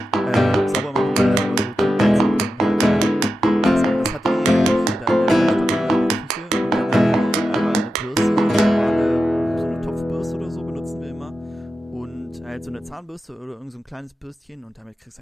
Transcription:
0.13 0.34 G3 soft
0.13 0.34 B3 medium
0.13 0.33 E4 medium
0.34 0.54 G2 loud
0.34 0.54 B2 loud
0.34 0.54 D3 medium
0.34 0.55 G3 loud
0.34 0.54 B3 medium
0.34 0.54 G4 loud
0.55 0.75 D3 soft
0.55 0.75 G3 medium
0.55 0.75 B3 medium
0.55 0.75 G4 medium
0.75 muted nylon-string guitar stroke medium
0.75 clap medium
0.95 1.16 D3 medium
0.95 1.16 G3 medium
0.95 1.16 B3 medium
0.95 1.16 G4 medium
1.16 1.36 G2 medium
1.16 1.37 B2 medium
1.16 1.37 D3 medium
1.16 1.37 G3 medium
1.16 1.37 B3 medium
1.16 1.36 G4 medium
1.16 clap medium
1.37 1.57 D3 soft
1.37 1.58 G3 soft
1.37 1.57 B3 medium
1.37 1.57 G4 medium
1.37 clap medium
1.58 muted nylon-string guitar stroke medium
1.58 clap loud
1.79 1.99 D3 soft
1.79 1.99 G3 medium
1.79 1.99 B3 medium
1.79 1.98 G4 medium
1.99 2.19 E2 medium
1.99 2.19 B2 medium
1.99 2.19 D3 medium
1.99 2.20 G#3 loud
1.99 2.19 B3 loud
1.99 2.18 E4 loud
2.19 2.39 D3 medium
2.19 2.40 G#3 medium
2.19 2.40 B3 medium
2.19 2.39 E4 medium
2.40 muted nylon-string guitar stroke medium
2.40 clap medium
2.61 2.81 D3 medium
2.61 2.81 G#3 medium
2.61 2.81 B3 medium
2.61 2.81 E4 medium
2.80 3.01 E2 medium
2.80 3.01 B2 medium
2.80 3.02 D3 medium
2.80 3.02 G#3 medium
2.80 3.02 B3 loud
2.80 3.01 E4 loud
2.80 clap medium
3.02 3.22 D3 medium
3.02 3.23 G#3 soft
3.02 3.22 B3 medium
3.02 3.22 E4 medium
3.02 clap medium
3.22 muted nylon-string guitar stroke medium
3.22 clap medium
3.43 3.64 D3 soft
3.43 3.64 G#3 medium
3.43 3.64 B3 medium
3.43 3.63 E4 medium
3.43 clap medium
3.64 3.84 F2 medium
3.64 3.84 C3 medium
3.64 3.84 F3 loud
3.64 3.84 A3 medium
3.64 3.84 C4 loud
3.64 3.83 F4 loud
3.84 4.04 F3 soft
3.84 4.04 A3 soft
3.84 4.05 C4 medium
3.84 4.04 F4 medium
4.05 muted nylon-string guitar stroke medium
4.05 clap medium
4.25 4.46 F3 medium
4.25 4.46 A3 medium
4.25 4.46 C4 medium
4.25 4.45 F4 medium
4.46 4.66 F2 medium
4.46 4.66 C3 medium
4.46 4.66 F3 medium
4.46 4.67 A3 loud
4.46 4.67 C4 medium
4.46 4.66 F4 loud
4.46 clap loud
4.66 4.87 F3 soft
4.66 4.88 A3 medium
4.66 4.87 C4 soft
4.66 4.87 F4 medium
4.66 clap medium
4.87 muted nylon-string guitar stroke medium
4.87 clap medium
5.08 5.29 F3 medium
5.08 5.29 A3 medium
5.08 5.29 C4 medium
5.08 5.28 F4 medium
5.29 5.49 C3 medium
5.29 5.49 E3 loud
5.29 5.49 G3 loud
5.29 5.50 B3 loud
5.29 5.49 E4 loud
5.50 5.69 G3 medium
5.50 5.70 B3 medium
5.50 5.70 E4 medium
5.69 5.90 E3 medium
5.69 5.90 G3 medium
5.69 5.90 B3 medium
5.69 5.89 E4 medium
5.69 clap medium
5.90 6.10 G3 medium
5.90 6.10 B3 medium
5.90 6.10 E4 medium
6.10 muted nylon-string guitar stroke medium
6.10 clap medium
6.30 clap medium
6.52 6.73 G3 medium
6.52 6.72 B3 medium
6.52 6.71 E4 medium
6.52 clap medium
6.72 6.93 G3 medium
6.72 6.93 B3 medium
6.72 6.92 E4 medium
6.93 7.13 E2 medium
6.93 7.13 B2 loud
6.93 7.13 E3 loud
6.93 7.14 G#3 loud
6.93 7.14 B3 medium
6.93 7.13 E4 loud
7.14 7.33 E3 medium
7.14 7.34 G#3 medium
7.14 7.34 B3 medium
7.14 7.34 E4 medium
7.34 7.54 E3 medium
7.34 7.55 G#3 medium
7.34 7.55 B3 medium
7.34 7.54 E4 medium
7.34 clap medium
7.55 7.75 E3 medium
7.55 7.75 G#3 soft
7.55 7.76 B3 medium
7.55 7.75 E4 medium
7.75 muted nylon-string guitar stroke medium
7.75 clap medium
7.95 clap medium
8.17 8.38 E3 medium
8.17 8.37 G#3 medium
8.17 8.36 B3 medium
8.17 8.36 E4 medium
8.17 clap medium
8.37 8.48 E3 medium
8.37 8.48 G#3 medium
8.37 8.49 B3 medium
8.37 8.49 E4 medium
8.49 8.52 B2 medium
8.49 8.53 E3 medium
8.49 8.53 G#3 medium
8.49 8.53 B3 medium
8.49 8.53 E4 medium
8.53 8.57 B2 medium
8.53 8.57 E3 medium
8.53 8.57 G#3 medium
8.53 8.57 B3 medium
8.53 8.58 E4 medium
8.58 12.89 E2 medium
8.58 12.89 B2 medium
8.58 12.89 E3 loud
8.58 12.90 G#3 loud
8.58 12.90 B3 loud
8.58 12.90 E4 loud
8.58 clap loud

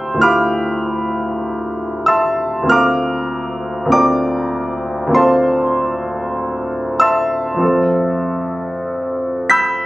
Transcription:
0.00 0.12 D2 soft
0.00 0.13 A3 soft
0.00 0.14 E4 soft
0.00 0.15 F4 soft
0.00 0.15 G4 soft
0.00 0.17 G5 medium
0.00 0.17 C6 medium
0.00 0.17 E6 medium
0.00 0.20 G6 medium
0.14 2.61 D2 soft
0.14 2.62 A3 soft
0.14 2.63 E4 soft
0.20 2.64 F4 soft
0.20 2.64 G4 soft
0.20 2.03 F5 medium
0.20 2.03 B5 medium
0.20 2.03 D6 medium
0.20 2.07 F6 medium
2.06 2.65 E5 medium
2.06 2.65 A5 medium
2.06 2.65 C6 medium
2.06 2.68 E6 medium
2.63 3.84 D2 soft
2.63 3.84 A#3 soft
2.63 3.87 C4 soft
2.67 3.88 F4 soft
2.67 3.89 A4 soft
2.67 3.90 A#5 medium
2.67 3.93 F6 medium
2.72 3.90 F5 medium
2.72 3.90 D6 medium
3.85 5.05 D2 soft
3.85 5.07 A#3 soft
3.85 5.09 C4 soft
3.90 5.11 F4 soft
3.90 5.11 A4 soft
3.90 5.12 D5 medium
3.90 5.12 G5 medium
3.90 5.12 A#5 medium
3.90 5.15 D6 medium
5.07 7.53 D2 soft
5.07 7.54 A#3 soft
5.07 7.55 C4 soft
5.12 7.56 F4 soft
5.12 7.56 A4 soft
5.12 6.35 C5 medium
5.12 6.35 F5 medium
5.12 6.35 A5 medium
5.12 6.38 C6 medium
7.00 9.47 E5 medium
7.00 9.47 A5 medium
7.00 9.47 C6 medium
7.00 9.49 E6 medium
7.54 9.85 F2 soft
7.54 9.85 F3 soft
7.54 9.85 C4 soft
7.60 9.85 F4 soft
7.60 9.85 A4 soft
9.50 9.85 B5 medium
9.50 9.85 E6 medium
9.50 9.85 G6 medium
9.50 9.85 B6 loud

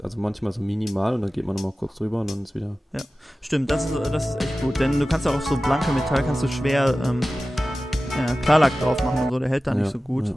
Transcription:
0.87 closed hi-hat medium
1.58 closed hi-hat medium
2.28 closed hi-hat medium
2.99 closed hi-hat soft
3.68 3.95 A1 medium
3.68 4.71 A2 medium
3.68 6.12 C#4 medium
3.68 6.12 E4 medium
3.68 6.13 A4 medium
3.68 5.43 E5 medium
3.68 kick medium
3.68 closed hi-hat medium
3.87 closed hi-hat soft
4.04 4.30 A1 medium
4.04 closed hi-hat medium
4.22 closed hi-hat soft
4.40 4.65 A1 medium
4.40 snare medium
4.58 closed hi-hat soft
4.75 5.01 A1 medium
4.75 4.90 E3 medium
4.75 4.90 A3 medium
4.75 4.90 C#4 medium
4.75 4.90 A4 medium
4.75 kick medium
4.75 closed hi-hat medium
4.93 closed hi-hat medium
5.11 5.36 A1 medium
5.11 kick medium
5.11 closed hi-hat medium
5.28 5.43 E3 medium
5.28 5.43 A3 medium
5.28 5.43 C#4 medium
5.28 5.43 A4 medium
5.28 closed hi-hat medium
5.46 5.71 A1 medium
5.46 5.63 G#5 soft
5.46 5.63 C#6 medium
5.46 closed hi-hat medium
5.63 6.08 E3 medium
5.63 6.08 A3 medium
5.63 6.08 C#4 medium
5.63 6.08 A4 medium
5.63 5.80 F#5 medium
5.63 5.80 B5 medium
5.63 closed hi-hat soft
5.81 6.07 A1 medium
5.81 5.98 E5 soft
5.81 5.98 A5 medium
5.81 snare loud
5.98 6.33 B4 soft
5.98 6.32 E5 medium
5.98 closed hi-hat soft
6.15 6.67 B1 medium
6.15 7.18 B2 medium
6.15 8.24 B3 medium
6.15 8.24 F#4 medium
6.15 8.24 A4 medium
6.15 8.25 D#5 medium
6.15 kick loud
6.15 closed hi-hat medium
6.34 closed hi-hat soft
6.52 closed hi-hat medium
6.69 closed hi-hat soft
6.87 7.12 B1 medium
6.87 closed hi-hat medium
7.05 closed hi-hat soft
7.22 7.48 B1 medium
7.22 snare loud
7.40 closed hi-hat soft
7.57 7.83 B1 medium
7.57 7.72 F#3 medium
7.57 7.72 A3 medium
7.57 7.72 D#4 medium
7.57 7.72 A4 medium
7.57 kick medium
7.57 closed hi-hat medium
7.75 closed hi-hat medium
7.93 8.18 B1 medium
7.93 kick medium
7.93 closed hi-hat medium
8.10 8.25 F#3 medium
8.10 8.25 A3 medium
8.10 8.25 D#4 medium
8.10 8.25 A4 medium
8.10 closed hi-hat medium
8.28 8.54 B1 medium
8.28 closed hi-hat medium
8.45 8.68 F#3 medium
8.45 8.68 A3 medium
8.45 8.68 D#4 medium
8.45 8.68 A4 loud
8.45 closed hi-hat soft
8.63 8.89 B1 medium
8.63 snare loud
8.81 8.98 A4 soft
8.81 8.98 D#5 medium
8.81 closed hi-hat soft
8.98 9.24 B1 medium
8.98 9.16 C#5 medium
8.98 9.15 F#5 medium
8.98 kick medium
8.98 closed hi-hat medium
9.16 9.30 D#5 medium
9.16 9.30 A5 medium
9.16 closed hi-hat soft

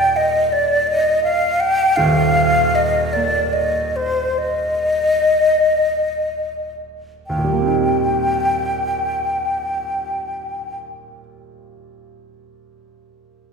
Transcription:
0.00 1.95 D#1 medium
0.00 1.95 D#2 medium
0.00 4.13 A#2 medium
0.00 0.18 G5 loud
0.16 0.54 D#5 loud
0.52 0.89 D5 loud
0.87 1.23 D#5 loud
1.24 1.62 F5 loud
1.60 1.98 G5 loud
1.96 7.23 D#1 medium
1.96 7.24 D#2 medium
1.96 2.77 F5 loud
2.75 3.15 D#5 loud
3.13 7.28 A#3 medium
3.13 3.55 D5 loud
3.53 3.98 D#5 loud
3.96 4.40 C5 loud
4.38 6.75 D#5 loud
7.27 10.82 D#2 medium
7.27 10.79 G5 medium
7.37 10.89 A#2 medium
7.44 10.97 G3 medium
7.52 11.05 A#3 medium
7.60 11.12 C4 medium
7.67 11.19 D#4 medium

